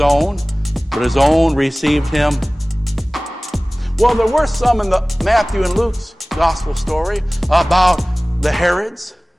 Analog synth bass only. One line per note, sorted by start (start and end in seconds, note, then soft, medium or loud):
0.00 0.87 G#1 medium
1.04 1.56 A#1 loud
1.87 2.10 A#1 loud
2.15 3.09 G#1 medium
3.54 4.20 F1 loud
4.37 5.31 D#1 medium
5.49 6.00 F1 loud
6.32 6.54 F1 loud
6.59 7.42 D#1 medium
7.43 7.72 C2 medium
7.71 7.93 F1 medium
7.98 8.64 A#1 loud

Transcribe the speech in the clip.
own, but his own received him. Well, there were some in the Matthew and Luke's gospel story about the Herods